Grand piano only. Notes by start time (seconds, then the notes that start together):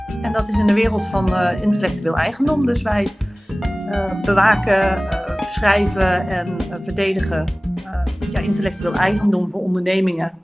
Already playing: G5
0.25 G#5
0.54 A#5
0.98 G5
1.28 D#5
3.62 F5
3.93 F#5
4.52 F#5
4.81 F5
4.97 D#5
5.12 F#5
5.27 D#5
5.39 G#5
5.69 F#5
6.00 F5